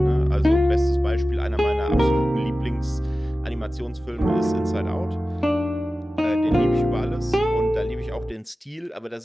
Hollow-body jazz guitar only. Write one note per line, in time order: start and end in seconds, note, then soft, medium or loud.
0.00 0.44 F#4 medium
0.45 1.60 F4 medium
1.59 1.96 G#4 medium
1.99 4.21 A#4 medium
5.43 6.18 D4 medium
6.18 6.54 D#4 medium
6.54 7.31 F4 medium
7.34 8.33 A4 medium